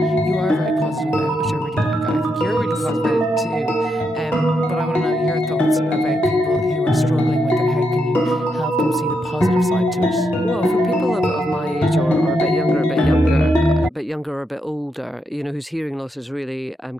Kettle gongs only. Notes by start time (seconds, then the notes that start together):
Already playing: D#3
0.50 D#4
1.14 E4
1.77 A#2
2.41 E4
3.05 A#4
3.69 E4
4.33 D#3
4.96 E4
5.61 D#4
6.24 E4
6.88 B2
7.52 E4
8.16 B4
8.79 E4
9.41 F#3
10.03 E4
10.64 F#4
11.23 E4
11.82 D#3
12.41 E4
12.98 D#4
13.03 D#2
13.55 E4